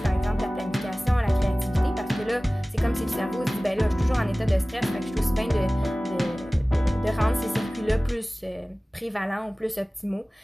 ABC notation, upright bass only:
X:1
M:4/4
L:1/16
Q:"Swing 16ths" 1/4=88
K:Em
V:1 name="Upright bass" clef=bass
E,,,2 z4 G,,,2 B,,,2 z4 G,,, z | D,,2 z4 E,,2 A,,,2 z4 E,,, z | C,,2 z4 C,,2 G,,,2 z4 E,,, z |]